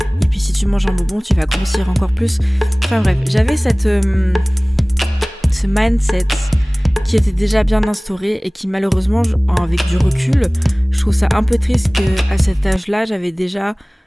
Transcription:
Already playing: 808-style bass G1
0.01 cross-stick, closed hi-hat
0.11 808-style bass G2
0.22 808-style bass G1, kick, closed hi-hat
0.55 closed hi-hat
0.66 808-style bass F1
0.87 cross-stick
0.98 closed hi-hat
1.09 closed hi-hat
1.31 808-style bass G1, kick
1.42 closed hi-hat
1.52 clap, closed hi-hat
1.64 808-style bass B1
1.74 cross-stick, closed hi-hat
1.96 808-style bass C2, kick, closed hi-hat
2.18 808-style bass G2
2.29 808-style bass C2, closed hi-hat
2.40 808-style bass C2
2.61 cross-stick
2.72 closed hi-hat
2.83 808-style bass G2, clap, closed hi-hat
3.05 808-style bass C3, kick, closed hi-hat
3.27 closed hi-hat
3.37 808-style bass D#2, kick
3.48 cross-stick, closed hi-hat
3.70 808-style bass C2, kick, closed hi-hat
4.03 closed hi-hat
4.14 808-style bass C2
4.35 cross-stick
4.46 closed hi-hat
4.57 closed hi-hat
4.79 808-style bass C2, kick
4.90 closed hi-hat
4.97 808-style bass D2, clap, closed hi-hat
5.04 closed hi-hat
5.11 808-style bass C2
5.22 cross-stick, clap, closed hi-hat
5.44 808-style bass G1, kick, closed hi-hat
5.77 closed hi-hat
5.87 808-style bass G1
6.09 cross-stick
6.20 closed hi-hat
6.31 clap, closed hi-hat
6.53 808-style bass G1, kick, closed hi-hat
6.74 closed hi-hat
6.85 808-style bass G1, kick
6.96 cross-stick, closed hi-hat
7.07 808-style bass G2
7.18 808-style bass G1, kick, closed hi-hat
7.51 closed hi-hat
7.61 808-style bass F1
7.83 cross-stick
7.94 closed hi-hat
8.92 808-style bass C2, kick, closed hi-hat
9.14 808-style bass G2
9.24 808-style bass C2, closed hi-hat
9.35 808-style bass C2
9.57 808-style bass C2, kick, cross-stick, closed hi-hat
9.79 clap, closed hi-hat
10.00 808-style bass C3, kick
10.11 closed hi-hat
10.33 808-style bass D#2, kick
10.44 closed hi-hat
10.55 closed hi-hat
10.62 808-style bass C2, kick, closed hi-hat
10.69 closed hi-hat
10.98 closed hi-hat
11.09 808-style bass C2
11.31 808-style bass C2, kick, cross-stick, closed hi-hat
11.53 closed hi-hat
11.74 808-style bass C2, kick
11.85 kick, closed hi-hat
11.96 808-style bass D2, clap
12.07 808-style bass C2, kick
12.18 clap, closed hi-hat
12.40 808-style bass G1, kick, closed hi-hat
12.72 closed hi-hat

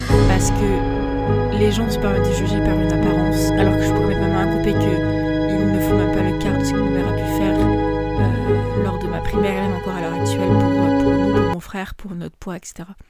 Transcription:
0.09 synth drone G#1, double bass section G#1, cello section G#2, french horn section C#4, glass harmonica G#4 B4 G#5, viola section G#4, violin section B4 G#5 G#6, impact
0.39 cello section G#2, viola section G#4
0.97 cello section G#2, viola section G#4
1.25 double bass section G#1, cello section G#2, french horn section B3, viola section G#4, violin section B6
1.56 cello section G#2, viola section G#4
1.85 double bass section G#1, cello section G#2, viola section G#4
2.14 cello section G#2, viola section G#4
2.42 double bass section G#1, cello section G#2, french horn section D#4, viola section G#4
3.00 double bass section G#1, cello section G#2, viola section G#4
3.58 double bass section G#1, cello section G#2, viola section G#4
3.87 cello section G#2, viola section G#4
4.15 double bass section G#1, cello section G#2, french horn section E4, viola section G#4
4.45 cello section G#2, viola section G#4
4.73 double bass section G#1, synth drone G#1, cello section G#2, french horn section D#4, glass harmonica G#4 B4 G#5, viola section G#4, violin section B4 G#5
5.02 cello section G#2, viola section G#4
5.60 cello section G#2, viola section G#4
5.88 double bass section G#1, cello section G#2, viola section G#4
6.17 cello section G#2, viola section G#4
6.45 double bass section G#1, cello section G#2, french horn section C#4, viola section G#4
6.74 cello section G#2, viola section G#4
7.02 double bass section G#1, cello section G#2, french horn section D#4, viola section G#4
7.59 double bass section G#1, cello section G#2, viola section G#4
8.18 double bass section G#1, cello section G#2, french horn section B3, viola section G#4
8.47 cello section G#2, viola section G#4
8.76 double bass section G#1, cello section G#2, viola section G#4
9.05 cello section G#2, viola section G#4
9.32 double bass section G#1, synth drone G#1, cello section G#2, glass harmonica G#4 B4 G#5, viola section G#4, violin section B4 G#5 B5 F#6
9.62 cello section G#2, viola section G#4
9.91 french horn section C#4
10.20 cello section G#2, viola section G#4
10.48 double bass section G#1, cello section G#2, viola section G#4, violin section G#5
10.77 cello section G#2, viola section G#4
11.05 double bass section G#1, cello section G#2, viola section G#4
11.33 cello section G#2, viola section G#4

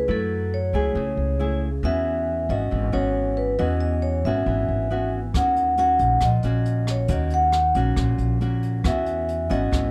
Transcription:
0.08 upright bass F#2, nylon-string guitar F#3 A3 E4, vibraphone A4
0.54 vibraphone C#5
0.73 upright bass C#2, nylon-string guitar A3 E4 G#4
0.95 upright bass C#2, nylon-string guitar C#3, vibraphone C#5
1.17 upright bass C#2
1.39 nylon-string guitar A3 E4 G#4
1.83 upright bass E2, nylon-string guitar E3 B3 C#4 F#4, vibraphone E5
2.49 upright bass G#1, nylon-string guitar B3 C#4 F#4, vibraphone D#5
2.71 upright bass G#1, nylon-string guitar E3
2.92 upright bass G#1, nylon-string guitar B3 C#4 F#4, vibraphone C#5
3.37 vibraphone B4
3.58 upright bass E2, nylon-string guitar E3 B3 C#4 F#4, vibraphone D#5
3.81 vibraphone D#5
4.02 vibraphone C#5
4.25 upright bass G#1, nylon-string guitar B3 C#4 F#4, vibraphone E5
4.46 upright bass G#1, nylon-string guitar E3
4.68 upright bass G#1
4.90 nylon-string guitar B3 C#4 F#4
5.34 upright bass D#2, nylon-string guitar D#3 A#3 C#4 F#4, vibraphone F#5, kick, cross-stick, closed hi-hat
5.56 closed hi-hat
5.78 nylon-string guitar A#3 C#4 F#4, vibraphone F#5, closed hi-hat
5.99 upright bass A#1, closed hi-hat
6.21 upright bass A#1, nylon-string guitar A#2, vibraphone D#5, kick, cross-stick, closed hi-hat
6.43 upright bass A#1, nylon-string guitar A#3 C#4 F#4, closed hi-hat
6.66 closed hi-hat
6.87 vibraphone C#5, cross-stick, closed hi-hat
7.08 upright bass D#2, nylon-string guitar D#3 A#3 C#4 F#4, vibraphone D#5, kick, closed hi-hat
7.30 vibraphone F#5, closed hi-hat
7.52 cross-stick, closed hi-hat
7.75 upright bass A#1, nylon-string guitar A#3 C#4 F#4, closed hi-hat
7.96 upright bass A#1, nylon-string guitar A#2, kick, cross-stick, closed hi-hat
8.18 upright bass A#1, closed hi-hat
8.41 nylon-string guitar A#3 C#4 F#4, closed hi-hat
8.63 closed hi-hat
8.84 upright bass E2, nylon-string guitar E3 B3 C#4 F#4, vibraphone E5, kick, cross-stick, closed hi-hat
9.06 closed hi-hat
9.29 closed hi-hat
9.50 upright bass G#1, nylon-string guitar B3 C#4 F#4, vibraphone D#5, closed hi-hat
9.71 upright bass G#1, nylon-string guitar E3, kick, cross-stick, closed hi-hat

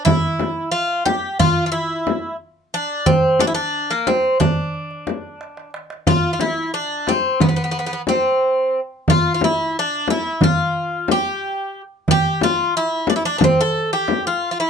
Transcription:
0.05 bouzouki E4, darbuka dum, frame drum
0.40 darbuka tek, frame drum
0.72 bouzouki F4
1.06 bouzouki G4, darbuka tek, frame drum
1.39 bouzouki F4, frame drum, darbuka dum
1.66 bouzouki F4
1.72 bouzouki E4, darbuka ka
2.07 darbuka tek, frame drum
2.74 bouzouki D4
3.06 bouzouki C4, frame drum, darbuka dum
3.40 bouzouki D4, darbuka tek, frame drum
3.47 bouzouki E4
3.55 bouzouki D4
3.90 bouzouki A#3
4.07 bouzouki C4, darbuka tek, frame drum
4.40 bouzouki D4, darbuka dum, frame drum
4.74 darbuka ka
4.91 darbuka ka
5.07 darbuka tek, frame drum
5.41 darbuka tek
5.57 darbuka ka
5.74 darbuka tek
5.90 darbuka ka
6.07 bouzouki F4, frame drum, darbuka dum
6.33 bouzouki F4
6.40 bouzouki E4, darbuka tek, frame drum
6.74 bouzouki D4
7.07 bouzouki C4, darbuka tek, frame drum
7.40 bouzouki B3, frame drum, darbuka dum
7.49 bouzouki B3
7.56 bouzouki B3
7.64 bouzouki B3
7.71 bouzouki B3
7.79 bouzouki B3
7.86 bouzouki B3
7.93 bouzouki B3
8.07 bouzouki C4, darbuka tek, frame drum
9.08 bouzouki F4, darbuka dum, frame drum
9.34 bouzouki F4
9.41 bouzouki E4, darbuka tek, frame drum
9.79 bouzouki D4
10.08 bouzouki E4, darbuka tek, frame drum
10.41 bouzouki F4, darbuka dum, frame drum
11.08 bouzouki G4, darbuka tek, frame drum
12.08 bouzouki G4, darbuka dum, frame drum
12.41 bouzouki F4, darbuka tek, frame drum
12.77 bouzouki E4
13.07 bouzouki D4, darbuka tek, frame drum
13.16 bouzouki E4
13.25 bouzouki D4
13.38 bouzouki D4, frame drum, darbuka dum
13.44 bouzouki C4
13.61 bouzouki A4
13.93 bouzouki G4
14.08 darbuka tek, frame drum
14.27 bouzouki F4
14.51 bouzouki F4
14.60 bouzouki E4

